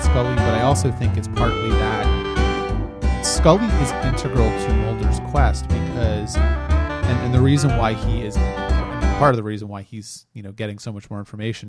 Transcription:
0.03 upright bass D2, steel-string acoustic guitar D3, tenor saxophone B3
0.24 tenor saxophone D4, muted upright bass stroke
0.37 upright bass F#2, steel-string acoustic guitar D3 A3 C4 F#4, tenor saxophone D4
0.58 steel-string acoustic guitar C4 F#4, muted upright bass stroke
0.70 upright bass F#2, steel-string acoustic guitar B2
0.91 muted upright bass stroke
1.03 upright bass F#2, steel-string acoustic guitar A2
1.25 muted upright bass stroke
1.37 upright bass G1, steel-string acoustic guitar G2, tenor saxophone A4
1.58 muted upright bass stroke
1.70 upright bass B1, steel-string acoustic guitar D3 G3 B3 G4, tenor saxophone G4
1.91 steel-string acoustic guitar B3 G4, tenor saxophone A4, muted upright bass stroke
2.03 upright bass B1, steel-string acoustic guitar D3, tenor saxophone G4
2.24 tenor saxophone G4, muted upright bass stroke
2.36 upright bass B1, steel-string acoustic guitar D3 G3 B3 G4, tenor saxophone G4
2.57 steel-string acoustic guitar B3 G4, muted upright bass stroke
2.69 upright bass G1, steel-string acoustic guitar G2
2.91 muted upright bass stroke
3.02 upright bass B1, steel-string acoustic guitar D3 G3 B3 G4
3.23 steel-string acoustic guitar B3 G4, tenor saxophone D4, muted upright bass stroke
3.35 upright bass B1, steel-string acoustic guitar D3, tenor saxophone E4
3.45 tenor saxophone B3
3.57 tenor saxophone D4, muted upright bass stroke
3.68 upright bass B1, steel-string acoustic guitar D3 G3 B3 G4, tenor saxophone E4
3.79 tenor saxophone B3
3.89 steel-string acoustic guitar B3 G4, tenor saxophone D4
4.02 upright bass G1, steel-string acoustic guitar G2, tenor saxophone E4
4.13 tenor saxophone B3
4.24 tenor saxophone G3, muted upright bass stroke
4.36 upright bass B1, steel-string acoustic guitar D3 G3 B3 G4
4.56 steel-string acoustic guitar B3 G4, muted upright bass stroke
4.69 upright bass B1, steel-string acoustic guitar A2
4.90 muted upright bass stroke
5.03 upright bass B1, steel-string acoustic guitar B2
5.23 muted upright bass stroke
5.36 upright bass C2, steel-string acoustic guitar C3
5.57 muted upright bass stroke
5.69 upright bass E2, steel-string acoustic guitar E3 G3 C4 E4
5.90 steel-string acoustic guitar C4 E4, muted upright bass stroke
6.02 upright bass E2, steel-string acoustic guitar B2
6.23 muted upright bass stroke
6.35 upright bass C#2, steel-string acoustic guitar C3, tenor saxophone E4
6.57 tenor saxophone D4
6.69 upright bass D2, steel-string acoustic guitar D3, tenor saxophone E4
6.89 tenor saxophone D4, muted upright bass stroke
7.02 upright bass F#2, steel-string acoustic guitar D3 A3 C4 F#4, tenor saxophone D4
7.23 muted upright bass stroke
7.35 upright bass F#2, steel-string acoustic guitar B2
7.56 tenor saxophone F3, muted upright bass stroke
7.69 upright bass F#1, steel-string acoustic guitar A2, tenor saxophone A#3
7.90 tenor saxophone C4, muted upright bass stroke
8.02 upright bass G1, steel-string acoustic guitar G2
8.23 muted upright bass stroke
8.34 upright bass B1, steel-string acoustic guitar D3 G3 B3 G4
8.56 steel-string acoustic guitar B3 G4, tenor saxophone D4, muted upright bass stroke
8.68 upright bass B1, steel-string acoustic guitar D3, tenor saxophone E4
8.80 tenor saxophone B3
8.89 tenor saxophone D4, muted upright bass stroke
9.01 upright bass B1, steel-string acoustic guitar D3 G3 B3 G4, tenor saxophone E4
9.13 tenor saxophone B3
9.22 steel-string acoustic guitar B3 G4, tenor saxophone D4, muted upright bass stroke

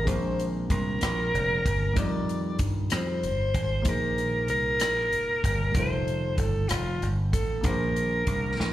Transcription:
0.03 slap bass A#1, grand piano A#2 G#3 C4, kick
0.07 grand piano D4 A#4, alto saxophone C5, closed hi-hat
0.39 closed hi-hat
0.70 slap bass C2, alto saxophone A#4, kick, closed hi-hat
1.01 slap bass A#1, cross-stick, closed hi-hat
1.34 slap bass F1, closed hi-hat
1.66 slap bass G1, kick, closed hi-hat
1.93 slap bass F2, grand piano G3 D#4, kick, closed hi-hat
1.98 grand piano F4 A#4, alto saxophone D5
2.29 closed hi-hat
2.59 slap bass G2, kick, closed hi-hat
2.90 slap bass F2, cross-stick, closed hi-hat
2.95 alto saxophone C5
3.23 slap bass G1, closed hi-hat
3.54 slap bass G#1, kick, closed hi-hat
3.82 slap bass A#1, grand piano A#2 A#3 D#4, kick, closed hi-hat
3.86 grand piano G#4 C5, alto saxophone A#4
4.18 closed hi-hat
4.48 slap bass C2, alto saxophone A#4, closed hi-hat
4.80 slap bass A#1, cross-stick, closed hi-hat
5.12 slap bass F1, closed hi-hat
5.44 slap bass G1, kick, closed hi-hat
5.72 slap bass F1, grand piano G3 D#4, kick, closed hi-hat
5.76 grand piano A3 F4 C5, alto saxophone C5
6.08 closed hi-hat
6.38 slap bass G1, alto saxophone A4, kick, closed hi-hat
6.68 slap bass F1, alto saxophone F4, cross-stick, closed hi-hat
7.02 slap bass G1, closed hi-hat
7.33 slap bass A1, alto saxophone A4, kick, closed hi-hat
7.61 slap bass A#1, grand piano A#2 A#3 D4, kick, closed hi-hat
7.65 grand piano G#4 C5, alto saxophone A#4
7.96 closed hi-hat
8.27 slap bass C2, kick, closed hi-hat
8.60 slap bass A#1, snare

